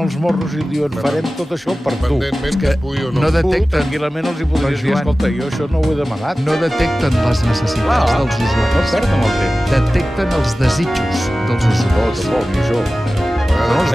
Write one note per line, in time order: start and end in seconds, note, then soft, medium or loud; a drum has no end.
0.09 hi-hat pedal medium
0.29 high tom loud
0.41 floor tom loud
0.61 floor tom loud
0.73 hi-hat pedal medium
0.92 floor tom loud
1.05 snare loud
1.24 snare loud
1.37 hi-hat pedal medium
1.68 snare loud
1.88 snare loud
2.00 kick medium
2.00 hi-hat pedal medium
2.32 snare loud
2.52 high tom loud
2.64 kick medium
2.64 hi-hat pedal medium
2.97 floor tom loud
3.16 floor tom loud
3.27 kick medium
3.27 hi-hat pedal medium
3.60 kick medium
3.79 snare loud
3.92 hi-hat pedal medium
4.24 snare loud
4.44 kick medium
4.55 snare loud
4.55 hi-hat pedal medium
4.76 snare soft
4.88 high tom loud
5.07 kick medium
5.20 hi-hat pedal medium
5.20 high tom loud
5.39 snare medium
5.52 floor tom loud
5.71 kick medium
5.83 floor tom loud
5.83 hi-hat pedal medium
6.04 snare medium
6.15 snare soft
6.35 snare medium
6.47 6.58 G#3 medium
6.47 6.57 D4 medium
6.47 6.58 F4 medium
6.47 6.58 G4 medium
6.47 6.59 C5 medium
6.47 6.59 D5 medium
6.47 6.59 G5 loud
6.47 snare soft
6.47 hi-hat pedal medium
6.67 6.98 A#3 loud
6.67 6.98 C4 loud
6.67 6.98 D#4 loud
6.67 6.98 F4 medium
6.67 6.99 A#4 loud
6.67 6.98 D5 loud
6.67 6.99 F5 loud
6.67 snare soft
6.79 7.11 G2 medium
6.79 7.01 D#3 soft
6.79 7.01 G3 medium
6.79 7.02 A#3 medium
6.79 kick soft
6.79 ride medium
6.84 7.03 D4 medium
6.99 7.07 G3 medium
6.99 7.07 D4 medium
6.99 7.07 D#4 medium
6.99 7.07 A#4 loud
6.99 snare medium
6.99 ride medium
7.11 7.42 F2 medium
7.11 7.33 D#3 medium
7.11 7.33 G3 medium
7.11 7.32 G3 medium
7.11 7.33 A#3 medium
7.11 7.32 A#3 medium
7.11 7.32 D4 medium
7.11 7.34 D4 medium
7.11 7.32 D#4 medium
7.11 7.32 G4 medium
7.11 7.33 D#5 loud
7.11 kick soft
7.11 snare soft
7.11 hi-hat pedal medium
7.11 ride medium
7.31 kick medium
7.31 ride medium
7.36 7.45 G#3 medium
7.36 7.45 C4 medium
7.36 7.45 D4 medium
7.36 7.45 F4 medium
7.36 7.46 C5 medium
7.43 7.75 D#2 medium
7.43 7.64 D#3 medium
7.43 7.65 G3 soft
7.43 7.63 G3 medium
7.43 7.63 A#3 medium
7.43 7.65 A#3 medium
7.43 7.63 A#3 medium
7.43 7.66 D4 medium
7.43 7.63 D4 medium
7.43 7.64 D#4 medium
7.43 7.63 G4 medium
7.43 7.63 D5 loud
7.43 kick soft
7.43 ride medium
7.64 7.72 G3 medium
7.64 7.76 G3 medium
7.64 7.75 A#3 medium
7.64 7.77 A#3 medium
7.64 7.72 D4 medium
7.64 7.74 D4 medium
7.64 7.72 D#4 medium
7.64 7.77 D#4 medium
7.64 7.75 G4 medium
7.64 7.72 A#4 loud
7.64 7.75 D#5 medium
7.75 8.06 D2 loud
7.75 7.96 D#3 medium
7.75 7.97 G3 medium
7.75 7.94 G3 medium
7.75 7.92 A#3 medium
7.75 7.97 A#3 medium
7.75 7.94 A#3 medium
7.75 7.93 D4 medium
7.75 7.97 D4 medium
7.75 7.95 D#4 medium
7.75 7.92 G4 medium
7.75 7.94 D#5 loud
7.75 kick soft
7.75 hi-hat pedal medium
7.75 ride medium
7.93 8.07 G3 medium
7.93 8.06 A#3 medium
7.93 8.07 A#3 medium
7.93 8.07 D4 medium
7.93 8.06 D#4 medium
7.93 8.06 G4 medium
7.93 8.06 D5 medium
7.93 ride medium
8.06 8.38 A#1 medium
8.06 8.28 A#2 medium
8.06 8.20 G#3 loud
8.06 8.17 G#3 medium
8.06 8.29 G#3 medium
8.06 8.20 C#4 medium
8.06 8.16 C#4 medium
8.06 8.17 C#4 medium
8.06 8.29 C#4 medium
8.06 8.20 F4 medium
8.06 8.17 F4 medium
8.06 8.16 G#4 medium
8.06 8.20 A#4 loud
8.06 8.16 A#4 medium
8.06 8.17 F5 loud
8.06 kick soft
8.06 ride medium
8.10 8.30 F4 medium
8.27 8.33 C#3 medium
8.27 8.33 F3 medium
8.27 8.34 G#3 medium
8.27 8.33 F4 medium
8.27 8.33 A#4 medium
8.27 8.33 C#5 medium
8.27 8.32 G#5 loud
8.39 8.70 C#2 medium
8.39 8.60 A#2 medium
8.39 8.99 C#3 medium
8.39 8.99 F3 loud
8.39 8.61 G#3 medium
8.39 8.99 A#3 loud
8.39 8.61 C#4 medium
8.39 8.61 F4 medium
8.39 8.70 G#4 loud
8.39 9.00 C#5 loud
8.39 9.00 F5 loud
8.39 9.00 A#5 loud
8.39 kick soft
8.39 hi-hat pedal medium
8.39 ride medium
8.70 9.02 D#2 medium
8.70 8.92 D#3 medium
8.70 8.84 F3 loud
8.70 8.93 G3 medium
8.70 8.84 C#4 medium
8.70 8.93 C#4 medium
8.70 8.84 D#4 medium
8.70 8.84 G4 loud
8.70 kick soft
8.70 ride medium
8.75 8.94 F4 medium
8.82 snare soft
8.93 snare medium
9.02 9.34 G1 loud
9.02 9.24 D#3 medium
9.02 9.24 G3 medium
9.02 9.23 A#3 medium
9.02 9.22 C#4 medium
9.02 9.24 C#4 medium
9.02 9.24 F4 medium
9.02 9.25 F4 medium
9.02 9.22 G4 medium
9.02 9.23 A#4 medium
9.02 9.23 C#5 medium
9.02 9.24 G5 loud
9.02 kick soft
9.02 hi-hat pedal medium
9.02 ride medium
9.22 9.64 G3 medium
9.22 9.64 C4 medium
9.22 9.64 D#4 loud
9.22 9.64 F4 medium
9.22 9.64 A#4 loud
9.22 9.64 C5 loud
9.22 9.64 F5 loud
9.22 snare loud
9.22 ride medium
9.34 9.66 G#1 medium
9.34 9.48 C3 loud
9.34 9.55 G#3 medium
9.34 9.48 G#3 loud
9.34 9.48 A#3 medium
9.34 9.56 C4 medium
9.34 9.47 G4 loud
9.34 9.56 G4 medium
9.34 9.57 A#4 medium
9.67 9.97 A#1 loud
9.67 9.87 G3 medium
9.67 9.88 G#3 medium
9.67 9.86 C4 medium
9.67 9.88 C4 medium
9.67 9.87 C4 medium
9.67 9.87 D#4 medium
9.67 9.88 G4 medium
9.67 9.87 G4 medium
9.67 9.87 A#4 medium
9.67 9.89 A#4 medium
9.67 9.87 D#5 loud
9.67 kick soft
9.67 hi-hat pedal medium
9.67 ride medium
9.86 10.18 D#3 medium
9.86 10.18 G3 medium
9.86 10.19 A#3 medium
9.86 10.18 C4 medium
9.86 10.19 D#4 medium
9.86 10.19 G4 medium
9.86 10.19 C5 medium
9.86 ride medium
9.98 10.30 C2 medium
9.98 10.12 C3 medium
9.98 10.20 G#3 soft
9.98 10.12 G#3 medium
9.98 10.12 A#3 medium
9.98 10.20 C4 soft
9.98 10.13 G4 loud
9.98 10.20 G4 medium
9.98 10.21 A#4 medium
9.98 kick soft
9.98 ride medium
10.19 10.50 D#3 medium
10.19 10.50 G3 medium
10.19 10.52 C4 medium
10.19 10.50 D4 medium
10.19 10.52 G4 medium
10.19 10.52 A#4 medium
10.19 10.51 D5 loud
10.30 10.62 D2 loud
10.30 10.51 G#3 medium
10.30 10.51 C4 medium
10.30 10.51 G4 medium
10.30 10.52 A#4 medium
10.30 kick soft
10.30 hi-hat pedal medium
10.30 ride medium
10.51 ride medium
10.62 10.93 D#2 medium
10.62 10.83 D#3 medium
10.62 11.27 D#3 medium
10.62 10.71 F#3 medium
10.62 10.84 F#3 medium
10.62 10.71 A#3 medium
10.62 11.26 C#4 medium
10.62 10.84 C#4 medium
10.62 10.73 C#4 medium
10.62 10.71 D#4 medium
10.62 11.26 D#4 loud
10.62 10.84 F4 medium
10.62 11.27 F#4 medium
10.62 10.74 F#4 medium
10.62 10.73 A#4 medium
10.62 10.73 D#5 loud
10.62 kick soft
10.62 ride medium
10.83 11.12 A#3 medium
10.83 11.12 C#4 medium
10.83 11.13 C#4 medium
10.83 11.12 F#4 medium
10.83 11.13 F#4 medium
10.83 11.13 A#4 medium
10.83 11.13 F5 loud
10.83 ride medium
10.93 11.25 F2 medium
10.93 11.14 D#3 medium
10.93 11.15 F#3 medium
10.93 11.15 C#4 medium
10.93 11.16 F4 medium
10.93 kick soft
10.93 hi-hat pedal medium
10.93 ride medium
11.14 11.58 C4 loud
11.14 11.58 D#4 medium
11.14 11.59 D#4 medium
11.14 11.58 F#4 medium
11.14 11.59 A#4 medium
11.14 11.59 C5 medium
11.14 11.59 F#5 medium
11.14 snare loud
11.14 ride medium
11.24 11.46 G#2 medium
11.24 11.57 G#2 medium
11.24 11.47 F#3 medium
11.24 11.47 A#3 medium
11.24 11.47 C4 medium
11.57 11.79 G#2 medium
11.57 11.89 A#2 loud
11.57 11.79 F#3 medium
11.57 11.79 A#3 medium
11.57 11.77 C4 medium
11.57 11.80 C4 medium
11.57 11.77 D#4 medium
11.57 11.78 D#4 medium
11.57 11.77 F#4 medium
11.57 11.78 A#4 medium
11.57 11.78 C5 medium
11.57 11.78 F#5 loud
11.57 hi-hat pedal medium
11.69 snare medium
11.79 12.10 G#3 medium
11.79 12.10 A#3 medium
11.79 12.11 C#4 medium
11.79 12.10 F4 medium
11.79 12.11 G#4 loud
11.79 12.11 C5 medium
11.79 12.11 F5 loud
11.79 snare loud
11.89 12.10 C#3 medium
11.89 12.78 C#3 loud
11.89 12.21 C#3 medium
11.89 12.11 F3 medium
11.89 12.78 G#3 loud
11.89 12.12 G#3 medium
11.89 12.78 C4 loud
11.89 12.12 C4 medium
11.89 12.79 F4 loud
11.89 kick medium
11.89 crash medium
12.21 12.40 C3 medium
12.21 12.42 C#3 medium
12.21 12.42 F3 medium
12.21 12.43 G#3 medium
12.21 12.43 C4 medium
12.21 12.42 D#4 medium
12.21 kick soft
12.21 hi-hat pedal medium
12.21 ride medium
12.25 12.44 C4 medium
12.25 12.44 F4 medium
12.25 12.44 G#4 medium
12.25 12.43 D#5 medium
12.41 12.53 F3 medium
12.41 12.53 G#3 medium
12.41 12.53 C4 medium
12.41 muted upright bass stroke soft
12.41 snare soft
12.41 ride medium
12.46 12.53 G#3 medium
12.46 12.55 C#4 medium
12.46 12.52 F4 medium
12.46 12.55 C5 medium
12.52 12.84 A#2 medium
12.52 12.74 C#3 soft
12.52 12.74 F3 soft
12.52 12.72 F3 medium
12.52 12.72 G#3 medium
12.52 12.75 G#3 medium
12.52 12.72 C4 medium
12.52 12.75 C4 medium
12.52 12.72 C#4 medium
12.52 12.72 F4 medium
12.52 12.72 C#5 loud
12.52 kick soft
12.52 ride medium
12.74 12.87 C4 medium
12.74 12.86 D#4 medium
12.74 12.87 F4 medium
12.74 12.87 G#4 medium
12.74 12.87 D#5 medium
12.74 snare soft
12.74 ride medium
12.85 13.16 G#2 loud
12.85 13.06 C#3 medium
12.85 13.07 F3 medium
12.85 13.06 G#3 medium
12.85 13.07 C4 medium
12.85 13.05 D#4 medium
12.85 kick soft
12.85 hi-hat pedal medium
12.85 ride medium
12.89 13.06 C4 medium
12.89 13.05 F4 medium
12.89 13.06 G#4 medium
12.89 13.06 D#5 medium
13.06 snare medium
13.15 13.48 F2 medium
13.15 13.38 F2 medium
13.15 13.80 D#3 loud
13.15 13.38 D#3 medium
13.15 13.81 G#3 loud
13.15 13.35 G#3 medium
13.15 13.39 G#3 medium
13.15 13.80 C4 medium
13.15 13.35 C4 medium
13.15 13.80 F4 loud
13.15 13.35 F4 medium
13.15 13.36 C5 medium
13.15 kick soft
13.15 ride medium
13.20 13.39 C4 medium
13.20 13.37 D#4 medium
13.20 13.37 G#4 medium
13.20 13.37 F5 loud
13.36 13.43 C3 medium
13.36 13.43 D#3 medium
13.36 13.43 G#3 medium
13.36 13.43 F4 medium
13.36 13.43 C5 medium
13.36 13.43 D#5 medium
13.36 13.43 G#5 medium
13.36 kick medium
13.48 13.80 D#2 loud
13.48 13.70 F2 medium
13.48 13.93 C3 loud
13.48 13.70 D#3 medium
13.48 13.79 D#3 medium
13.48 13.71 G#3 medium
13.48 13.93 A#3 medium
13.48 13.71 C4 medium
13.48 13.93 G#4 medium
13.48 13.79 D#5 loud
13.48 13.93 F5 medium
13.48 13.93 A#5 loud
13.48 kick soft
13.48 hi-hat pedal medium
13.48 ride medium
13.68 snare soft
13.80 13.93 A#1 medium
13.80 13.93 A#2 soft
13.80 13.93 G#3 soft
13.80 13.93 C4 medium
13.80 13.93 D4 medium
13.80 kick soft
13.80 ride medium